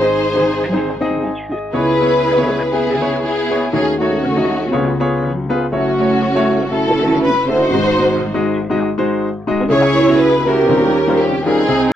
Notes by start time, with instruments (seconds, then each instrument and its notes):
Already playing: grand piano G#1 G#2
0.00 grand piano C4 D#4 G#4 D#5, string section D#4 G#4 C5
0.36 grand piano C4 D#4 G#4 C5
0.73 grand piano C4 D#4 G#4 C5
1.01 grand piano C4 D#4 G#4 D#5
1.23 grand piano D#5 G#5
1.52 grand piano G#4 D#5
1.73 grand piano C#2 C#3 B3 E4 G#4 C#5, string section E4 G#4 B4
2.01 grand piano B3 E4 G#4 C#5
2.37 grand piano B3 E4 G#4 C#5
2.73 grand piano B3 E4 G#4 B4, string section B3 E4 G#4
3.01 grand piano B3 E4 G#4 C#5
3.22 string section B3 E4 G#4
3.50 grand piano B3 E4 G#4 C#5
3.72 grand piano D#2 D#3 A3 D#4 F#4 C#5, string section C#4 G#4
4.00 grand piano A3 D#4 F#4 C#5, string section A3 C#4 F#4
4.37 grand piano A3 D#4 F#4 D#5
4.72 grand piano C#2 C#3 B3 F4 G#4 C#5
5.00 grand piano B3 F4 G#4 C#5
5.49 grand piano B3 F4 G#4 B4
5.72 grand piano F#1 F#2 A3 E4 F#4 C#5, string section A3 C#4 F#4
6.00 grand piano A3 E4 F#4 C#5
6.35 grand piano A3 E4 F#4 C#5
6.71 grand piano A3 E4 F#4 A4, string section C#4 E4 A4
6.99 grand piano A3 E4 F#4 A4
7.23 string section B4
7.48 grand piano A3 E4 F#4 A4, string section D#4 F#4 C5
7.70 grand piano G#1 G#2 G#3 D#4 F#4 C5
7.98 grand piano G#3 D#4 F#4 C5
8.34 grand piano G#3 D#4 F#4 D#5
8.70 grand piano G#3 D#4 F#4 D#5
8.98 grand piano G#3 D#4 F#4 C5
9.47 grand piano G#3 D#4 F#4 D#5
9.69 grand piano C#2 C#3 C#4 E4 G#4, string section E4 G#4 C#5
10.08 grand piano C#4 E4 F#4
10.19 string section B4
10.46 grand piano C#4 E4 F#4, string section C#4 G4 A#4
10.68 grand piano D#2 D#3 G3 C#4 D#4 F4 C5
11.07 grand piano G3 C#4 D#4 F4 C5
11.19 string section G4
11.46 grand piano G3 C#4 D#4 F4 A#4, string section C4 D#4 G#4
11.68 grand piano C2 C3 C4 D#4 G#4